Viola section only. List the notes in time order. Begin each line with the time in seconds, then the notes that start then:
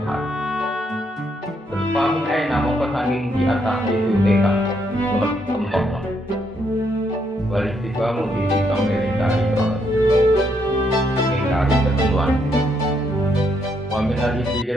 0.07 A3
1.71 E4
2.25 D4
3.05 B3
3.32 C4
3.60 B3
3.86 A3
4.13 G3
4.95 B3
5.22 D4
5.48 B3
5.75 A3
6.03 F#3
6.29 G3
6.57 A3
8.16 E4
8.23 D4
8.77 C4
9.59 A3
9.84 A4
10.36 G4
11.18 E4
11.44 C#4
11.70 B3
11.99 A3
12.27 C4
12.53 B3
12.80 A3
13.08 G3